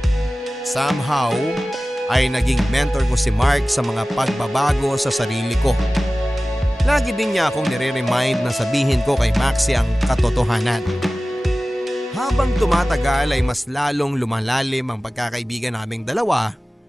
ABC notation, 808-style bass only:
X:1
M:4/4
L:1/16
Q:"Swing 16ths" 1/4=71
K:G#phr
V:1 name="808-style bass" clef=bass
G,,, z8 z2 G,,,3 G,,,2 | A,,, z8 z A,,,6 | A,,, z8 z2 A,,,3 A,,,2 | G,,, z8 z G,,,6 |]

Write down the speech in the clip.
Somehow ay naging mentor ko si Mark sa mga pagbabago sa sarili ko. Lagi din niya akong nire-remind na sabihin ko kay Maxi ang katotohanan. Habang tumatagal ay mas lalong lumalalim ang pagkakaibigan naming dalawa